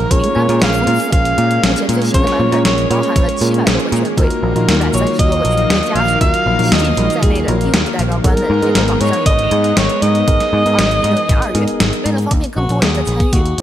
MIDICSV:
0, 0, Header, 1, 6, 480
1, 0, Start_track
1, 0, Key_signature, -6, "minor"
1, 0, Tempo, 508475
1, 103, Time_signature, 4, 2, 24, 8
1, 12841, End_track
2, 0, Start_track
2, 0, Title_t, "Alto saxophone"
2, 0, Program_c, 0, 65
2, 0, Note_on_c, 0, 70, 99
2, 104, Note_on_c, 0, 73, 108
2, 118, Note_off_c, 0, 70, 0
2, 587, Note_on_c, 0, 77, 109
2, 601, Note_off_c, 0, 73, 0
2, 1060, Note_off_c, 0, 77, 0
2, 1066, Note_on_c, 0, 77, 100
2, 1732, Note_off_c, 0, 77, 0
2, 2024, Note_on_c, 0, 73, 118
2, 2470, Note_off_c, 0, 73, 0
2, 2502, Note_on_c, 0, 73, 108
2, 2726, Note_off_c, 0, 73, 0
2, 2740, Note_on_c, 0, 73, 109
2, 3424, Note_off_c, 0, 73, 0
2, 3946, Note_on_c, 0, 70, 92
2, 4627, Note_off_c, 0, 70, 0
2, 4665, Note_on_c, 0, 73, 99
2, 4887, Note_off_c, 0, 73, 0
2, 4903, Note_on_c, 0, 75, 106
2, 5623, Note_on_c, 0, 77, 118
2, 5637, Note_off_c, 0, 75, 0
2, 5857, Note_off_c, 0, 77, 0
2, 5862, Note_on_c, 0, 77, 114
2, 6345, Note_on_c, 0, 75, 113
2, 6359, Note_off_c, 0, 77, 0
2, 6819, Note_off_c, 0, 75, 0
2, 6824, Note_on_c, 0, 68, 90
2, 7064, Note_on_c, 0, 70, 92
2, 7078, Note_off_c, 0, 68, 0
2, 7543, Note_off_c, 0, 70, 0
2, 7783, Note_on_c, 0, 70, 105
2, 8504, Note_on_c, 0, 73, 106
2, 8519, Note_off_c, 0, 70, 0
2, 8737, Note_off_c, 0, 73, 0
2, 8743, Note_on_c, 0, 75, 117
2, 9224, Note_on_c, 0, 73, 108
2, 9238, Note_off_c, 0, 75, 0
2, 9462, Note_on_c, 0, 75, 127
2, 9476, Note_off_c, 0, 73, 0
2, 11382, Note_off_c, 0, 75, 0
2, 11866, Note_on_c, 0, 66, 86
2, 12104, Note_on_c, 0, 68, 92
2, 12118, Note_off_c, 0, 66, 0
2, 12584, Note_on_c, 0, 66, 88
2, 12598, Note_off_c, 0, 68, 0
2, 12841, Note_off_c, 0, 66, 0
2, 12841, End_track
3, 0, Start_track
3, 0, Title_t, "Tine electric piano"
3, 0, Program_c, 1, 4
3, 103, Note_on_c, 1, 61, 84
3, 103, Note_on_c, 1, 65, 82
3, 103, Note_on_c, 1, 68, 79
3, 103, Note_on_c, 1, 70, 100
3, 434, Note_off_c, 1, 61, 0
3, 434, Note_off_c, 1, 65, 0
3, 434, Note_off_c, 1, 68, 0
3, 434, Note_off_c, 1, 70, 0
3, 463, Note_on_c, 1, 61, 98
3, 463, Note_on_c, 1, 65, 83
3, 464, Note_on_c, 1, 68, 88
3, 464, Note_on_c, 1, 70, 104
3, 1994, Note_off_c, 1, 61, 0
3, 1994, Note_off_c, 1, 65, 0
3, 1994, Note_off_c, 1, 68, 0
3, 1994, Note_off_c, 1, 70, 0
3, 2022, Note_on_c, 1, 61, 87
3, 2022, Note_on_c, 1, 70, 92
3, 2023, Note_on_c, 1, 65, 80
3, 2023, Note_on_c, 1, 68, 78
3, 2354, Note_off_c, 1, 61, 0
3, 2354, Note_off_c, 1, 65, 0
3, 2354, Note_off_c, 1, 68, 0
3, 2354, Note_off_c, 1, 70, 0
3, 2383, Note_on_c, 1, 61, 80
3, 2383, Note_on_c, 1, 65, 73
3, 2383, Note_on_c, 1, 68, 70
3, 2383, Note_on_c, 1, 70, 85
3, 3194, Note_off_c, 1, 61, 0
3, 3194, Note_off_c, 1, 65, 0
3, 3194, Note_off_c, 1, 68, 0
3, 3194, Note_off_c, 1, 70, 0
3, 3222, Note_on_c, 1, 61, 82
3, 3222, Note_on_c, 1, 68, 82
3, 3222, Note_on_c, 1, 70, 90
3, 3223, Note_on_c, 1, 65, 74
3, 3913, Note_off_c, 1, 68, 0
3, 3914, Note_off_c, 1, 61, 0
3, 3914, Note_off_c, 1, 65, 0
3, 3914, Note_off_c, 1, 70, 0
3, 3942, Note_on_c, 1, 66, 80
3, 3943, Note_on_c, 1, 63, 87
3, 3943, Note_on_c, 1, 65, 76
3, 3943, Note_on_c, 1, 70, 90
3, 4274, Note_off_c, 1, 63, 0
3, 4274, Note_off_c, 1, 65, 0
3, 4274, Note_off_c, 1, 66, 0
3, 4274, Note_off_c, 1, 70, 0
3, 4302, Note_on_c, 1, 63, 92
3, 4302, Note_on_c, 1, 66, 87
3, 4302, Note_on_c, 1, 70, 100
3, 4303, Note_on_c, 1, 65, 89
3, 5833, Note_off_c, 1, 70, 0
3, 5834, Note_off_c, 1, 63, 0
3, 5834, Note_off_c, 1, 65, 0
3, 5834, Note_off_c, 1, 66, 0
3, 5863, Note_on_c, 1, 63, 88
3, 5863, Note_on_c, 1, 65, 80
3, 5863, Note_on_c, 1, 66, 81
3, 5863, Note_on_c, 1, 70, 99
3, 6194, Note_off_c, 1, 63, 0
3, 6194, Note_off_c, 1, 65, 0
3, 6194, Note_off_c, 1, 66, 0
3, 6194, Note_off_c, 1, 70, 0
3, 6222, Note_on_c, 1, 63, 81
3, 6222, Note_on_c, 1, 65, 76
3, 6222, Note_on_c, 1, 66, 73
3, 6222, Note_on_c, 1, 70, 87
3, 7033, Note_off_c, 1, 66, 0
3, 7034, Note_off_c, 1, 63, 0
3, 7034, Note_off_c, 1, 65, 0
3, 7034, Note_off_c, 1, 70, 0
3, 7063, Note_on_c, 1, 63, 87
3, 7063, Note_on_c, 1, 65, 75
3, 7063, Note_on_c, 1, 66, 76
3, 7063, Note_on_c, 1, 73, 94
3, 7124, Note_off_c, 1, 63, 0
3, 7124, Note_off_c, 1, 65, 0
3, 7124, Note_off_c, 1, 66, 0
3, 7124, Note_off_c, 1, 73, 0
3, 7781, Note_on_c, 1, 59, 86
3, 7782, Note_on_c, 1, 63, 82
3, 7782, Note_on_c, 1, 68, 79
3, 7782, Note_on_c, 1, 70, 95
3, 8113, Note_off_c, 1, 59, 0
3, 8113, Note_off_c, 1, 68, 0
3, 8113, Note_off_c, 1, 70, 0
3, 8114, Note_off_c, 1, 63, 0
3, 8142, Note_on_c, 1, 59, 94
3, 8142, Note_on_c, 1, 63, 84
3, 8142, Note_on_c, 1, 68, 84
3, 8142, Note_on_c, 1, 70, 103
3, 9673, Note_off_c, 1, 59, 0
3, 9673, Note_off_c, 1, 68, 0
3, 9673, Note_off_c, 1, 70, 0
3, 9674, Note_off_c, 1, 63, 0
3, 9701, Note_on_c, 1, 68, 84
3, 9701, Note_on_c, 1, 70, 101
3, 9702, Note_on_c, 1, 59, 85
3, 9702, Note_on_c, 1, 63, 84
3, 10033, Note_off_c, 1, 59, 0
3, 10033, Note_off_c, 1, 63, 0
3, 10033, Note_off_c, 1, 68, 0
3, 10033, Note_off_c, 1, 70, 0
3, 10062, Note_on_c, 1, 59, 84
3, 10062, Note_on_c, 1, 63, 76
3, 10062, Note_on_c, 1, 68, 70
3, 10062, Note_on_c, 1, 70, 90
3, 10873, Note_off_c, 1, 59, 0
3, 10873, Note_off_c, 1, 63, 0
3, 10873, Note_off_c, 1, 68, 0
3, 10873, Note_off_c, 1, 70, 0
3, 10902, Note_on_c, 1, 59, 85
3, 10902, Note_on_c, 1, 63, 79
3, 10902, Note_on_c, 1, 68, 77
3, 10902, Note_on_c, 1, 70, 100
3, 11593, Note_off_c, 1, 59, 0
3, 11593, Note_off_c, 1, 63, 0
3, 11593, Note_off_c, 1, 68, 0
3, 11593, Note_off_c, 1, 70, 0
3, 12841, End_track
4, 0, Start_track
4, 0, Title_t, "Analog synth pad"
4, 0, Program_c, 2, 89
4, 106, Note_on_c, 2, 56, 81
4, 106, Note_on_c, 2, 58, 77
4, 106, Note_on_c, 2, 61, 90
4, 3906, Note_off_c, 2, 56, 0
4, 3906, Note_off_c, 2, 61, 0
4, 3943, Note_on_c, 2, 51, 81
4, 3943, Note_on_c, 2, 54, 96
4, 3943, Note_on_c, 2, 77, 76
4, 7745, Note_off_c, 2, 51, 0
4, 7745, Note_off_c, 2, 54, 0
4, 7745, Note_off_c, 2, 77, 0
4, 7746, Note_off_c, 2, 58, 0
4, 7783, Note_on_c, 2, 56, 80
4, 7783, Note_on_c, 2, 63, 74
4, 7783, Note_on_c, 2, 70, 74
4, 7784, Note_on_c, 2, 59, 92
4, 9683, Note_off_c, 2, 70, 0
4, 9702, Note_on_c, 2, 68, 73
4, 11585, Note_off_c, 2, 56, 0
4, 11585, Note_off_c, 2, 59, 0
4, 11585, Note_off_c, 2, 63, 0
4, 11603, Note_off_c, 2, 68, 0
4, 12841, End_track
5, 0, Start_track
5, 0, Title_t, "Picked electric bass"
5, 0, Program_c, 3, 34
5, 101, Note_on_c, 3, 34, 100
5, 195, Note_off_c, 3, 34, 0
5, 341, Note_on_c, 3, 46, 100
5, 435, Note_off_c, 3, 46, 0
5, 461, Note_on_c, 3, 46, 89
5, 555, Note_off_c, 3, 46, 0
5, 581, Note_on_c, 3, 34, 89
5, 769, Note_off_c, 3, 34, 0
5, 821, Note_on_c, 3, 46, 105
5, 915, Note_off_c, 3, 46, 0
5, 1061, Note_on_c, 3, 34, 77
5, 1249, Note_off_c, 3, 34, 0
5, 1302, Note_on_c, 3, 46, 102
5, 1489, Note_off_c, 3, 46, 0
5, 1543, Note_on_c, 3, 34, 99
5, 1636, Note_off_c, 3, 34, 0
5, 1782, Note_on_c, 3, 46, 81
5, 1969, Note_off_c, 3, 46, 0
5, 2021, Note_on_c, 3, 34, 94
5, 2115, Note_off_c, 3, 34, 0
5, 2261, Note_on_c, 3, 46, 102
5, 2355, Note_off_c, 3, 46, 0
5, 2382, Note_on_c, 3, 46, 91
5, 2476, Note_off_c, 3, 46, 0
5, 2503, Note_on_c, 3, 34, 88
5, 2690, Note_off_c, 3, 34, 0
5, 2742, Note_on_c, 3, 46, 107
5, 2836, Note_off_c, 3, 46, 0
5, 2981, Note_on_c, 3, 34, 100
5, 3075, Note_off_c, 3, 34, 0
5, 3221, Note_on_c, 3, 46, 96
5, 3409, Note_off_c, 3, 46, 0
5, 3461, Note_on_c, 3, 34, 101
5, 3555, Note_off_c, 3, 34, 0
5, 3702, Note_on_c, 3, 46, 101
5, 3796, Note_off_c, 3, 46, 0
5, 3942, Note_on_c, 3, 39, 96
5, 4035, Note_off_c, 3, 39, 0
5, 4181, Note_on_c, 3, 34, 101
5, 4275, Note_off_c, 3, 34, 0
5, 4300, Note_on_c, 3, 34, 85
5, 4395, Note_off_c, 3, 34, 0
5, 4420, Note_on_c, 3, 39, 91
5, 4608, Note_off_c, 3, 39, 0
5, 4659, Note_on_c, 3, 34, 104
5, 4754, Note_off_c, 3, 34, 0
5, 4901, Note_on_c, 3, 39, 81
5, 5089, Note_off_c, 3, 39, 0
5, 5140, Note_on_c, 3, 34, 98
5, 5328, Note_off_c, 3, 34, 0
5, 5380, Note_on_c, 3, 39, 98
5, 5475, Note_off_c, 3, 39, 0
5, 5620, Note_on_c, 3, 34, 83
5, 5808, Note_off_c, 3, 34, 0
5, 5861, Note_on_c, 3, 39, 104
5, 5955, Note_off_c, 3, 39, 0
5, 6100, Note_on_c, 3, 34, 104
5, 6195, Note_off_c, 3, 34, 0
5, 6221, Note_on_c, 3, 34, 90
5, 6315, Note_off_c, 3, 34, 0
5, 6340, Note_on_c, 3, 39, 90
5, 6528, Note_off_c, 3, 39, 0
5, 6581, Note_on_c, 3, 34, 111
5, 6675, Note_off_c, 3, 34, 0
5, 6821, Note_on_c, 3, 39, 84
5, 7009, Note_off_c, 3, 39, 0
5, 7062, Note_on_c, 3, 34, 98
5, 7249, Note_off_c, 3, 34, 0
5, 7301, Note_on_c, 3, 39, 98
5, 7395, Note_off_c, 3, 39, 0
5, 7543, Note_on_c, 3, 34, 86
5, 7730, Note_off_c, 3, 34, 0
5, 7781, Note_on_c, 3, 32, 99
5, 7875, Note_off_c, 3, 32, 0
5, 8022, Note_on_c, 3, 44, 103
5, 8116, Note_off_c, 3, 44, 0
5, 8143, Note_on_c, 3, 44, 93
5, 8236, Note_off_c, 3, 44, 0
5, 8263, Note_on_c, 3, 32, 96
5, 8450, Note_off_c, 3, 32, 0
5, 8503, Note_on_c, 3, 44, 105
5, 8596, Note_off_c, 3, 44, 0
5, 8740, Note_on_c, 3, 32, 87
5, 8928, Note_off_c, 3, 32, 0
5, 8982, Note_on_c, 3, 44, 103
5, 9169, Note_off_c, 3, 44, 0
5, 9221, Note_on_c, 3, 32, 106
5, 9315, Note_off_c, 3, 32, 0
5, 9462, Note_on_c, 3, 44, 83
5, 9649, Note_off_c, 3, 44, 0
5, 9701, Note_on_c, 3, 32, 98
5, 9795, Note_off_c, 3, 32, 0
5, 9940, Note_on_c, 3, 44, 104
5, 10035, Note_off_c, 3, 44, 0
5, 10180, Note_on_c, 3, 32, 88
5, 10368, Note_off_c, 3, 32, 0
5, 10420, Note_on_c, 3, 44, 106
5, 10515, Note_off_c, 3, 44, 0
5, 10661, Note_on_c, 3, 32, 78
5, 10755, Note_off_c, 3, 32, 0
5, 10901, Note_on_c, 3, 44, 97
5, 10995, Note_off_c, 3, 44, 0
5, 11140, Note_on_c, 3, 32, 97
5, 11235, Note_off_c, 3, 32, 0
5, 11381, Note_on_c, 3, 44, 83
5, 11568, Note_off_c, 3, 44, 0
5, 11621, Note_on_c, 3, 39, 97
5, 11715, Note_off_c, 3, 39, 0
5, 11861, Note_on_c, 3, 34, 96
5, 11955, Note_off_c, 3, 34, 0
5, 11981, Note_on_c, 3, 34, 84
5, 12075, Note_off_c, 3, 34, 0
5, 12102, Note_on_c, 3, 39, 85
5, 12289, Note_off_c, 3, 39, 0
5, 12341, Note_on_c, 3, 34, 99
5, 12435, Note_off_c, 3, 34, 0
5, 12581, Note_on_c, 3, 39, 75
5, 12769, Note_off_c, 3, 39, 0
5, 12841, End_track
6, 0, Start_track
6, 0, Title_t, "Drums"
6, 102, Note_on_c, 9, 36, 119
6, 103, Note_on_c, 9, 42, 96
6, 196, Note_off_c, 9, 36, 0
6, 198, Note_off_c, 9, 42, 0
6, 222, Note_on_c, 9, 42, 43
6, 317, Note_off_c, 9, 42, 0
6, 462, Note_on_c, 9, 42, 40
6, 557, Note_off_c, 9, 42, 0
6, 582, Note_on_c, 9, 38, 119
6, 582, Note_on_c, 9, 42, 89
6, 676, Note_off_c, 9, 38, 0
6, 676, Note_off_c, 9, 42, 0
6, 702, Note_on_c, 9, 42, 42
6, 797, Note_off_c, 9, 42, 0
6, 822, Note_on_c, 9, 42, 65
6, 916, Note_off_c, 9, 42, 0
6, 942, Note_on_c, 9, 42, 40
6, 1037, Note_off_c, 9, 42, 0
6, 1062, Note_on_c, 9, 36, 126
6, 1062, Note_on_c, 9, 42, 88
6, 1156, Note_off_c, 9, 36, 0
6, 1157, Note_off_c, 9, 42, 0
6, 1183, Note_on_c, 9, 42, 40
6, 1277, Note_off_c, 9, 42, 0
6, 1302, Note_on_c, 9, 42, 64
6, 1397, Note_off_c, 9, 42, 0
6, 1422, Note_on_c, 9, 42, 42
6, 1516, Note_off_c, 9, 42, 0
6, 1543, Note_on_c, 9, 38, 127
6, 1543, Note_on_c, 9, 42, 97
6, 1638, Note_off_c, 9, 38, 0
6, 1638, Note_off_c, 9, 42, 0
6, 1663, Note_on_c, 9, 42, 44
6, 1757, Note_off_c, 9, 42, 0
6, 1783, Note_on_c, 9, 42, 76
6, 1877, Note_off_c, 9, 42, 0
6, 1903, Note_on_c, 9, 42, 38
6, 1997, Note_off_c, 9, 42, 0
6, 2022, Note_on_c, 9, 36, 123
6, 2023, Note_on_c, 9, 42, 89
6, 2116, Note_off_c, 9, 36, 0
6, 2117, Note_off_c, 9, 42, 0
6, 2143, Note_on_c, 9, 38, 42
6, 2143, Note_on_c, 9, 42, 41
6, 2237, Note_off_c, 9, 38, 0
6, 2237, Note_off_c, 9, 42, 0
6, 2383, Note_on_c, 9, 42, 38
6, 2477, Note_off_c, 9, 42, 0
6, 2502, Note_on_c, 9, 38, 123
6, 2502, Note_on_c, 9, 42, 91
6, 2596, Note_off_c, 9, 38, 0
6, 2596, Note_off_c, 9, 42, 0
6, 2623, Note_on_c, 9, 42, 38
6, 2717, Note_off_c, 9, 42, 0
6, 2744, Note_on_c, 9, 42, 62
6, 2838, Note_off_c, 9, 42, 0
6, 2863, Note_on_c, 9, 42, 38
6, 2958, Note_off_c, 9, 42, 0
6, 2982, Note_on_c, 9, 36, 127
6, 2983, Note_on_c, 9, 42, 86
6, 3076, Note_off_c, 9, 36, 0
6, 3077, Note_off_c, 9, 42, 0
6, 3103, Note_on_c, 9, 42, 39
6, 3198, Note_off_c, 9, 42, 0
6, 3224, Note_on_c, 9, 42, 61
6, 3318, Note_off_c, 9, 42, 0
6, 3343, Note_on_c, 9, 42, 39
6, 3438, Note_off_c, 9, 42, 0
6, 3463, Note_on_c, 9, 38, 127
6, 3463, Note_on_c, 9, 42, 96
6, 3558, Note_off_c, 9, 38, 0
6, 3558, Note_off_c, 9, 42, 0
6, 3584, Note_on_c, 9, 42, 40
6, 3678, Note_off_c, 9, 42, 0
6, 3704, Note_on_c, 9, 42, 74
6, 3798, Note_off_c, 9, 42, 0
6, 3824, Note_on_c, 9, 42, 35
6, 3918, Note_off_c, 9, 42, 0
6, 3941, Note_on_c, 9, 36, 119
6, 3944, Note_on_c, 9, 42, 85
6, 4036, Note_off_c, 9, 36, 0
6, 4038, Note_off_c, 9, 42, 0
6, 4064, Note_on_c, 9, 42, 42
6, 4158, Note_off_c, 9, 42, 0
6, 4303, Note_on_c, 9, 42, 39
6, 4398, Note_off_c, 9, 42, 0
6, 4424, Note_on_c, 9, 38, 117
6, 4424, Note_on_c, 9, 42, 84
6, 4518, Note_off_c, 9, 38, 0
6, 4518, Note_off_c, 9, 42, 0
6, 4544, Note_on_c, 9, 42, 38
6, 4638, Note_off_c, 9, 42, 0
6, 4662, Note_on_c, 9, 42, 59
6, 4757, Note_off_c, 9, 42, 0
6, 4784, Note_on_c, 9, 42, 36
6, 4878, Note_off_c, 9, 42, 0
6, 4901, Note_on_c, 9, 36, 119
6, 4903, Note_on_c, 9, 42, 84
6, 4996, Note_off_c, 9, 36, 0
6, 4998, Note_off_c, 9, 42, 0
6, 5023, Note_on_c, 9, 42, 38
6, 5117, Note_off_c, 9, 42, 0
6, 5143, Note_on_c, 9, 42, 59
6, 5237, Note_off_c, 9, 42, 0
6, 5263, Note_on_c, 9, 42, 39
6, 5357, Note_off_c, 9, 42, 0
6, 5383, Note_on_c, 9, 38, 124
6, 5383, Note_on_c, 9, 42, 91
6, 5478, Note_off_c, 9, 38, 0
6, 5478, Note_off_c, 9, 42, 0
6, 5503, Note_on_c, 9, 42, 42
6, 5597, Note_off_c, 9, 42, 0
6, 5622, Note_on_c, 9, 42, 64
6, 5717, Note_off_c, 9, 42, 0
6, 5743, Note_on_c, 9, 42, 35
6, 5837, Note_off_c, 9, 42, 0
6, 5861, Note_on_c, 9, 36, 107
6, 5862, Note_on_c, 9, 42, 86
6, 5956, Note_off_c, 9, 36, 0
6, 5957, Note_off_c, 9, 42, 0
6, 5983, Note_on_c, 9, 42, 41
6, 6077, Note_off_c, 9, 42, 0
6, 6222, Note_on_c, 9, 42, 39
6, 6316, Note_off_c, 9, 42, 0
6, 6342, Note_on_c, 9, 38, 118
6, 6342, Note_on_c, 9, 42, 82
6, 6437, Note_off_c, 9, 38, 0
6, 6437, Note_off_c, 9, 42, 0
6, 6462, Note_on_c, 9, 42, 40
6, 6557, Note_off_c, 9, 42, 0
6, 6583, Note_on_c, 9, 42, 64
6, 6677, Note_off_c, 9, 42, 0
6, 6703, Note_on_c, 9, 42, 37
6, 6797, Note_off_c, 9, 42, 0
6, 6821, Note_on_c, 9, 36, 116
6, 6822, Note_on_c, 9, 42, 79
6, 6916, Note_off_c, 9, 36, 0
6, 6917, Note_off_c, 9, 42, 0
6, 6942, Note_on_c, 9, 42, 37
6, 7037, Note_off_c, 9, 42, 0
6, 7063, Note_on_c, 9, 42, 64
6, 7157, Note_off_c, 9, 42, 0
6, 7182, Note_on_c, 9, 42, 39
6, 7277, Note_off_c, 9, 42, 0
6, 7303, Note_on_c, 9, 38, 125
6, 7303, Note_on_c, 9, 42, 89
6, 7397, Note_off_c, 9, 38, 0
6, 7397, Note_off_c, 9, 42, 0
6, 7422, Note_on_c, 9, 42, 39
6, 7517, Note_off_c, 9, 42, 0
6, 7543, Note_on_c, 9, 42, 69
6, 7637, Note_off_c, 9, 42, 0
6, 7663, Note_on_c, 9, 42, 35
6, 7757, Note_off_c, 9, 42, 0
6, 7781, Note_on_c, 9, 36, 118
6, 7782, Note_on_c, 9, 42, 92
6, 7876, Note_off_c, 9, 36, 0
6, 7876, Note_off_c, 9, 42, 0
6, 7902, Note_on_c, 9, 42, 40
6, 7997, Note_off_c, 9, 42, 0
6, 8141, Note_on_c, 9, 42, 40
6, 8236, Note_off_c, 9, 42, 0
6, 8261, Note_on_c, 9, 38, 104
6, 8261, Note_on_c, 9, 42, 89
6, 8356, Note_off_c, 9, 38, 0
6, 8356, Note_off_c, 9, 42, 0
6, 8382, Note_on_c, 9, 42, 39
6, 8476, Note_off_c, 9, 42, 0
6, 8501, Note_on_c, 9, 42, 61
6, 8596, Note_off_c, 9, 42, 0
6, 8621, Note_on_c, 9, 42, 42
6, 8716, Note_off_c, 9, 42, 0
6, 8741, Note_on_c, 9, 36, 114
6, 8741, Note_on_c, 9, 42, 86
6, 8835, Note_off_c, 9, 36, 0
6, 8836, Note_off_c, 9, 42, 0
6, 8861, Note_on_c, 9, 42, 37
6, 8956, Note_off_c, 9, 42, 0
6, 8980, Note_on_c, 9, 42, 64
6, 9074, Note_off_c, 9, 42, 0
6, 9101, Note_on_c, 9, 42, 40
6, 9196, Note_off_c, 9, 42, 0
6, 9221, Note_on_c, 9, 38, 115
6, 9221, Note_on_c, 9, 42, 93
6, 9315, Note_off_c, 9, 38, 0
6, 9315, Note_off_c, 9, 42, 0
6, 9341, Note_on_c, 9, 42, 43
6, 9435, Note_off_c, 9, 42, 0
6, 9461, Note_on_c, 9, 42, 73
6, 9556, Note_off_c, 9, 42, 0
6, 9581, Note_on_c, 9, 42, 35
6, 9675, Note_off_c, 9, 42, 0
6, 9701, Note_on_c, 9, 36, 110
6, 9701, Note_on_c, 9, 42, 89
6, 9795, Note_off_c, 9, 36, 0
6, 9795, Note_off_c, 9, 42, 0
6, 9821, Note_on_c, 9, 38, 37
6, 9821, Note_on_c, 9, 42, 44
6, 9916, Note_off_c, 9, 38, 0
6, 9916, Note_off_c, 9, 42, 0
6, 10062, Note_on_c, 9, 42, 42
6, 10156, Note_off_c, 9, 42, 0
6, 10182, Note_on_c, 9, 38, 113
6, 10182, Note_on_c, 9, 42, 91
6, 10277, Note_off_c, 9, 38, 0
6, 10277, Note_off_c, 9, 42, 0
6, 10302, Note_on_c, 9, 42, 39
6, 10396, Note_off_c, 9, 42, 0
6, 10423, Note_on_c, 9, 42, 65
6, 10517, Note_off_c, 9, 42, 0
6, 10542, Note_on_c, 9, 42, 40
6, 10637, Note_off_c, 9, 42, 0
6, 10661, Note_on_c, 9, 36, 117
6, 10661, Note_on_c, 9, 42, 92
6, 10755, Note_off_c, 9, 36, 0
6, 10755, Note_off_c, 9, 42, 0
6, 10782, Note_on_c, 9, 42, 38
6, 10876, Note_off_c, 9, 42, 0
6, 10901, Note_on_c, 9, 42, 66
6, 10996, Note_off_c, 9, 42, 0
6, 11022, Note_on_c, 9, 42, 41
6, 11116, Note_off_c, 9, 42, 0
6, 11141, Note_on_c, 9, 38, 114
6, 11141, Note_on_c, 9, 42, 94
6, 11236, Note_off_c, 9, 38, 0
6, 11236, Note_off_c, 9, 42, 0
6, 11261, Note_on_c, 9, 42, 42
6, 11356, Note_off_c, 9, 42, 0
6, 11382, Note_on_c, 9, 42, 73
6, 11476, Note_off_c, 9, 42, 0
6, 11501, Note_on_c, 9, 42, 38
6, 11596, Note_off_c, 9, 42, 0
6, 11621, Note_on_c, 9, 42, 91
6, 11622, Note_on_c, 9, 36, 105
6, 11715, Note_off_c, 9, 42, 0
6, 11716, Note_off_c, 9, 36, 0
6, 11741, Note_on_c, 9, 42, 42
6, 11835, Note_off_c, 9, 42, 0
6, 11982, Note_on_c, 9, 42, 38
6, 12076, Note_off_c, 9, 42, 0
6, 12102, Note_on_c, 9, 38, 114
6, 12102, Note_on_c, 9, 42, 83
6, 12197, Note_off_c, 9, 38, 0
6, 12197, Note_off_c, 9, 42, 0
6, 12222, Note_on_c, 9, 42, 39
6, 12317, Note_off_c, 9, 42, 0
6, 12342, Note_on_c, 9, 42, 61
6, 12436, Note_off_c, 9, 42, 0
6, 12461, Note_on_c, 9, 42, 38
6, 12462, Note_on_c, 9, 36, 105
6, 12555, Note_off_c, 9, 42, 0
6, 12556, Note_off_c, 9, 36, 0
6, 12581, Note_on_c, 9, 42, 88
6, 12582, Note_on_c, 9, 36, 109
6, 12675, Note_off_c, 9, 42, 0
6, 12676, Note_off_c, 9, 36, 0
6, 12702, Note_on_c, 9, 42, 40
6, 12796, Note_off_c, 9, 42, 0
6, 12841, End_track
0, 0, End_of_file